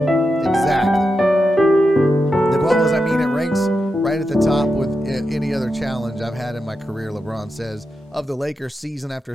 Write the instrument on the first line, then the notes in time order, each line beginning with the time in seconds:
grand piano
Already playing: C4
0.07 E3 E5
0.46 F#3 F#5
0.54 G5
0.63 F#5
0.70 G5
0.78 F#5
0.83 G3
0.87 G5
0.93 F#5
1.19 F#3 D5
1.57 E3 G4
1.96 D3 B3
2.32 F#3 A4
2.70 A3 B4
3.10 B3
3.51 G3
3.94 E3
4.34 D2 A2 F#3 A3 D4 F#4 D5